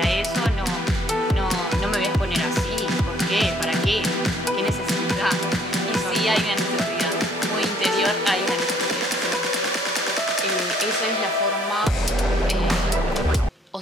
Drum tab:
CC |----------------|----------------|----------------|----------------|
HH |--xx--x---x---x-|--xx--x---x---x-|--xx--x---x---x-|--xx--x---x---o-|
CP |----------------|----------------|----------------|----------------|
SD |o--o--o-o-----o-|o-----o-o--o--o-|o--o--o-o-----o-|o-o-o-o-o-o-o-o-|
BD |o---o---o---o---|o---o---o---o---|o---o---o---o---|o---o---o---o---|

CC |----------------|----------------|----------------|x---------------|
HH |--xx--x---x---o-|--xx--x---x---o-|--xx--x---------|--xx--x---x---o-|
CP |----------------|----------------|----------------|--------x-------|
SD |o-o-o-o-o-o-o-o-|oooooooooooooooo|oooooooo--------|--------o-------|
BD |o---o---o---o---|o---o---o---o---|o---o-----------|o-------------o-|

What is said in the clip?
a eso, no, no, no me voy a exponer así, ¿por qué? ¿Para qué? ¿Qué necesidad? Y sí hay una necesidad, muy interior Sí. hay una necesidad. Exacto. Eh, esa es la forma, eh, o